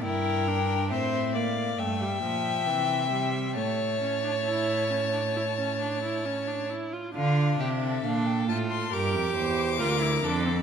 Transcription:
X:1
M:4/4
L:1/16
Q:1/4=68
K:Dm
V:1 name="Violin"
g4 e2 f2 g8 | a12- a2 z2 | f2 e2 f g a c' d'8 |]
V:2 name="Violin"
B4 c2 d2 e8 | ^c12- c2 z2 | F2 G A4- A B2 c2 B2 A2 |]
V:3 name="Viola"
E2 D2 C2 B,2 A, G, F,2 E,2 G,2 | A,2 ^C D E2 C D E C D E C D E F | D4 D2 F2 G4 F E D C |]
V:4 name="Cello" clef=bass
G,,4 A,,4 G,,2 B,,2 C,4 | A,,12- A,,2 z2 | D,2 C,2 B,,2 A,,2 G,, F,, E,,2 D,,2 F,,2 |]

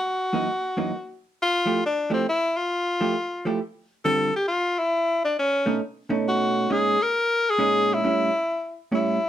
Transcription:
X:1
M:3/4
L:1/8
Q:"Swing" 1/4=135
K:Dm
V:1 name="Tenor saxophone"
_G4- G z | F2 D C E F- | F4 z2 | A G F E2 D |
^C2 z2 ^F2 | _A B2 A2 E- | E3 z E2 |]
V:2 name="Hollow-body jazz guitar"
z [_G,,E,B,_E] z [G,,=E,B,_E] z2 | z [F,A,EG] z [F,A,EG] z2 | z [F,A,EG] z [F,A,EG] z2 | [D,G,CF] z4 z |
z [=B,,A,^C^D] z [B,,A,CD]3 | [B,,_A,_D_E] z3 [B,,A,DE]2 | [A,,G,^CE] z3 [A,,G,CE] z |]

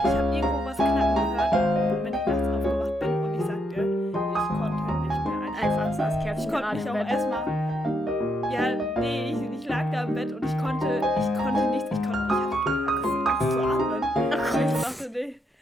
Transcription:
X:1
M:4/4
L:1/8
Q:"Swing" 1/4=162
K:Ab
V:1 name="Grand piano"
[df]2 [fb]2 [_fa] [fa] [gb] [fa] | [cf] [ce]2 [eg] [df]2 [Ad]2 | [GB]6 [egc'] [ac'e']- | [ac'e'] c' b a c' b [cea] f |
[e_fg]6 [cea] [egb]- | [egb] g f [GBe]2 a [Beg] e | [B=df]6 z2 | z c' [egb] [cea]2 b [cea]2 |
z f' [ac'e'] d' f' e' c' [ac'e']- | [ac'e'] c' b a [Bdf] b [deg] b |]
V:2 name="Grand piano" clef=bass
[D,,D,]2 [A,CA]2 [D,,D,]2 [A,_FA]2 | [A,,,A,,]2 [A,CA]2 [D,,D,]2 [A,DF]2 | E,2 [F,A]2 [G,B]2 [F,A]2 | [A,,,A,,]2 [E,,,E,,]2 [A,CE]2 [A,,,A,,]2 |
E,2 [B,D_F]2 A,,2 [A,CE]2 | E,2 [G,B,E]2 B,,2 [G,B,E]2 | B,,2 [A,B,=D]2 E,2 [G,B,E]2 | E,2 [G,DE]2 A,,2 [A,CE]2 |
A,,2 [A,C_G]2 D,2 [A,DF]2 | C,2 [CEA]2 [D,B,DF]2 [E,B,DE]2 |]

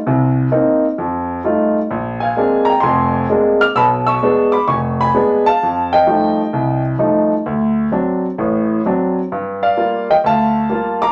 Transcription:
X:1
M:4/4
L:1/8
Q:"Swing" 1/4=130
K:Fmix
V:1 name="Grand piano"
z8 | z [f_a]2 [gb] [ac']2 z [d'f'] | [=b=e'] [_d'e']2 [b=d'] [^g_d'] [gb]2 [fa]- | [fa] [eg]4 z3 |
z8 | z [df]2 [eg] [fa]3 [bd'] |]
V:2 name="Grand piano" clef=bass
[C,,C,]2 [B,CE] z F,,2 [G,A,EF] z | B,,,2 [_A,B,CD] z [F,,,F,,]2 [A,B,CD] z | [=B,,,=B,,]2 [^G,=B,D] z F,,,2 [G,B,D] z | F,,2 [F,G,A,E] z C,,2 [F,G,A,E] z |
D,,2 [^F,CD] z [A,,,A,,]2 [F,CD] z | G,,2 [G,B,F] z D,,2 [G,B,F] z |]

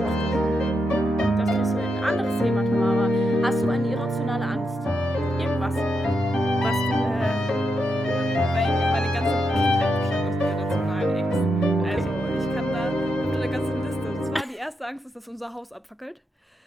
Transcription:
X:1
M:4/4
L:1/16
Q:1/4=101
K:Eb
V:1 name="Violin"
c2 B2 c2 d2 e2 f2 c2 d c | B12 z4 | [K:Cm] d2 c2 d2 e2 f2 g2 =b2 g2 | e2 c2 d2 e2 f2 g2 a2 f2 |
g2 d2 e2 d2 c2 B2 =B2 d2 | c12- c2 z2 |]
V:2 name="Grand piano"
E,,2 [B,EG]4 [B,EG]2 A,,2 [CFA]4 [CFA]2 | B,,2 [B,EG]4 [B,EG]2 B,,2 [B,DF]4 [B,DF]2 | [K:Cm] F,,2 [CDA]4 [CDA]2 G,,2 [=B,DG]4 [B,DG]2 | A,,2 [CAc]4 [CAc]2 F,,2 [DAc]4 [DAc]2 |
G,,2 [DF=B]4 [DFB]2 A,,2 [CEc]2 G,,2 [DFG]2 | C,,2 [CEG]4 [CEG]2 G,,2 [CEG]4 [CEG]2 |]
V:3 name="Cello" clef=bass
G,4 G,4 A,4 A,4 | G,8 D,6 z2 | [K:Cm] C,8 =B,,8 | C,16 |
=B,,4 D,4 E,4 F,4 | E,12- E,2 z2 |]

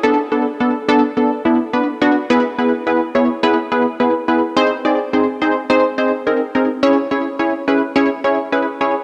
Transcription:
X:1
M:4/4
L:1/16
Q:1/4=106
K:Emix
V:1 name="Analog polysynth"
[B,DA] z [B,DA] z [B,DA] z [B,DA] z [B,DA] z [B,DE] z [B,DB] z [B,DF] z | [B,EGB] z [B,EGB] z [B,EGB] z [B,EGc] z [B,EGB] z [B,EGB] z [B,EGB] z [B,EGB] z | [^B,^DG^B] z [B,DG=d] z [B,^DGB] z [B,DGB] z [B,DGB] z [B,DGB] z [B,DG^A] z [B,DGA] z | [CEGc] z [CEGc] z [CEGc] z [CEGB] z [CEGc] z [CEGc] z [CEGB] z [CEGc] z |]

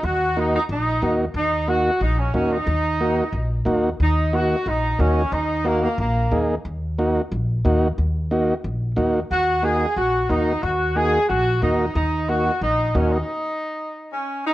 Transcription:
X:1
M:4/4
L:1/8
Q:1/4=181
K:Ebm
V:1 name="Saxophone section"
G2 E E E3 z | E2 G2 E D D E- | E6 z2 | E2 G2 E2 D2 |
E2 B, B, B,3 z | z8 | z8 | G2 A2 G2 E2 |
G2 A2 G2 E2 | E2 G2 E2 D E- | E4- E D2 E |]
V:2 name="Transistor combo organ"
z2 [B,EG] z3 [B,EG] z | z2 [B,EG] z3 [B,EG] z | z2 [B,EG] z3 [B,EG] z | z2 [B,EG] z3 [B,EG] z |
z2 [B,EG] z3 [B,EA] z | z2 [B,EG] z3 [B,EG] z | z2 [B,EG] z3 [B,EG] z | z2 [B,EG] z3 [B,EG] z |
z2 [B,EG] z3 [B,EG] z | z2 [B,EG] z3 [B,EG] z | z8 |]
V:3 name="Upright bass" clef=bass
E,,4 B,,,2 E,,2 | E,,4 B,,,2 E,,2 | E,,4 B,,,2 E,,2 | E,,4 B,,,2 E,,2 |
E,,4 B,,,2 E,,2 | E,,4 B,,,2 E,,2 | E,,4 B,,,2 E,,2 | E,,4 B,,,2 E,,2 |
E,,4 B,,,2 E,,2 | E,,4 B,,,2 E,,2 | z8 |]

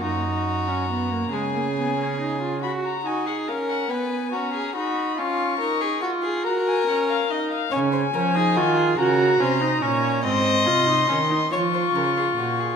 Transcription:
X:1
M:6/8
L:1/16
Q:3/8=47
K:C#mix
V:1 name="Violin"
a6 g6 | b a g f e f g2 a2 b2 | c'6 a g f e d e | g6 a6 |
^b6 c'6 |]
V:2 name="Violin"
F6 G6 | F2 F G A2 B2 F G F2 | E2 A G F G A6 | c ^B A G F G A2 B2 c2 |
d6 c ^B A G F G |]
V:3 name="Viola"
D3 C B, A, G, A, B, C D E | F2 D2 C2 B,2 C2 D2 | C2 D2 E2 F2 C2 D2 | C2 C D E2 F2 C D C2 |
^B,2 E D C D E6 |]
V:4 name="Cello" clef=bass
F,,6 C,6 | z12 | z12 | C,2 E,2 D,2 C,2 ^B,,2 A,,2 |
G,,2 ^B,,2 D,2 E,2 C,2 A,,2 |]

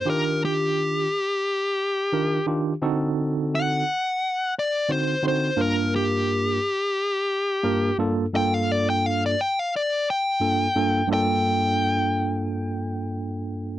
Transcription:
X:1
M:4/4
L:1/16
Q:1/4=87
K:Gm
V:1 name="Lead electric guitar"
B2 G12 z2 | z4 ^f6 d2 c2 c2 | B2 G12 z2 | g f d g f d g f d2 g6 |
g16 |]
V:2 name="Tine electric piano"
[E,DFG]6 z6 [E,DFB]2 [E,DFG]2 | [D,CE^FA]6 z6 [D,CEFc]2 [D,CEFc]2 | [G,,B,DFB]6 z6 [G,,B,DFB]2 [G,,B,DFA]2 | [G,,B,DFA]6 z6 [G,,B,DFA]2 [G,,B,DFA]2 |
[G,,B,DFA]16 |]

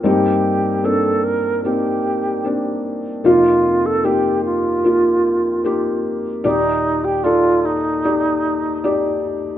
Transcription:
X:1
M:4/4
L:1/16
Q:1/4=75
K:Fmix
V:1 name="Alto flute"
G4 A2 B2 G6 z2 | F3 A G2 F8 z2 | E3 G F2 E8 z2 |]
V:2 name="Felt piano"
[B,CE]4 [B,CD]4 [B,CE]4 [B,CD]4 | [B,EF]4 [B,EG]4 [B,EF]4 [B,EG]4 | [EGd]4 [EAd]4 [EGd]4 [EGd]4 |]
V:3 name="Felt piano" clef=bass
[G,,G,]16 | [F,,C,]16 | [E,,B,,]16 |]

